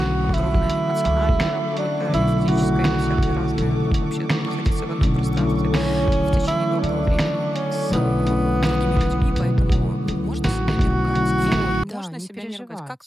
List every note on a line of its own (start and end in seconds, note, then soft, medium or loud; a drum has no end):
0.00 0.64 B1 loud
0.00 2.09 D3 medium
0.00 2.11 F#3 medium
0.00 2.12 A3 medium
0.00 2.14 C#4 medium
0.00 2.15 E4 medium
0.00 0.35 F#4 medium
0.00 0.72 F#4 medium
0.00 10.75 A4 medium
0.00 10.75 F#5 medium
0.00 10.75 C#6 medium
0.00 10.75 D6 medium
0.29 kick medium
0.34 1.77 E4 loud
0.34 closed hi-hat medium
0.54 kick medium
0.69 closed hi-hat medium
1.05 1.37 C#2 medium
1.05 closed hi-hat medium
1.29 kick medium
1.40 finger snap loud
1.40 snare loud
1.40 closed hi-hat medium
1.77 2.11 D4 medium
1.77 closed hi-hat medium
2.09 2.41 D3 medium
2.09 2.42 F#3 medium
2.09 2.43 A3 medium
2.14 3.54 B1 loud
2.14 2.43 C#4 medium
2.14 2.50 E4 loud
2.14 2.44 E4 medium
2.14 closed hi-hat medium
2.45 2.55 C#3 medium
2.45 3.59 F#3 medium
2.45 3.60 A3 medium
2.45 3.93 F#4 loud
2.45 closed hi-hat medium
2.50 3.61 D3 medium
2.50 3.60 C#4 medium
2.50 3.61 E4 medium
2.84 finger snap medium
2.84 snare loud
2.84 closed hi-hat medium
3.18 kick medium
3.23 closed hi-hat medium
3.58 3.90 B1 medium
3.58 closed hi-hat medium
3.92 kick medium
3.92 closed hi-hat medium
4.29 finger snap medium
4.29 snare loud
4.29 closed hi-hat medium
4.66 kick loud
4.66 closed hi-hat medium
4.99 6.42 B1 medium
4.99 5.30 D3 medium
4.99 5.31 F#3 medium
4.99 5.32 A3 medium
4.99 kick loud
5.03 5.33 C#4 medium
5.03 5.34 E4 medium
5.03 closed hi-hat medium
5.36 6.48 D3 medium
5.36 6.49 F#3 medium
5.36 6.49 A3 medium
5.36 closed hi-hat medium
5.40 6.50 C#4 medium
5.40 6.51 E4 medium
5.74 6.43 C#4 loud
5.74 finger snap medium
5.74 snare loud
5.74 closed hi-hat medium
6.08 kick loud
6.12 closed hi-hat medium
6.33 kick medium
6.47 6.81 E4 loud
6.47 closed hi-hat medium
6.79 7.15 C#2 medium
6.79 6.85 C#4 medium
6.83 7.57 D4 loud
6.83 closed hi-hat medium
7.07 kick medium
7.19 finger snap medium
7.19 snare loud
7.19 closed hi-hat medium
7.56 7.91 C#4 loud
7.56 closed hi-hat medium
7.89 9.32 B1 loud
7.89 8.20 D3 medium
7.89 8.21 F#3 medium
7.89 8.22 A3 medium
7.89 10.05 B3 loud
7.89 closed hi-hat medium
7.94 8.23 C#4 medium
7.94 8.23 E4 medium
8.24 9.37 D3 medium
8.24 9.37 F#3 medium
8.24 9.38 A3 medium
8.24 closed hi-hat medium
8.29 9.39 C#4 medium
8.29 9.40 E4 medium
8.63 finger snap loud
8.63 snare loud
8.63 closed hi-hat medium
8.97 kick medium
8.97 snare soft
9.01 closed hi-hat medium
9.22 kick medium
9.36 9.68 B2 medium
9.36 closed hi-hat medium
9.58 kick loud
9.69 10.03 B1 medium
9.69 kick loud
9.69 closed hi-hat medium
10.08 10.41 C#2 medium
10.08 closed hi-hat medium
10.44 10.77 A1 medium
10.44 11.84 F#4 loud
10.44 snare loud
10.44 closed hi-hat medium
10.68 snare medium
10.77 11.48 B1 medium
10.77 11.09 D3 medium
10.77 11.09 F#3 medium
10.77 11.10 A3 medium
10.77 kick loud
10.81 11.11 C#4 medium
10.81 11.12 E4 medium
10.81 closed hi-hat medium
11.14 11.84 D3 medium
11.14 11.84 F#3 medium
11.14 11.84 A3 medium
11.14 closed hi-hat medium
11.19 11.84 C#4 medium
11.19 11.84 E4 medium
11.52 11.84 A1 medium
11.52 finger snap medium
11.52 snare loud
11.52 closed hi-hat medium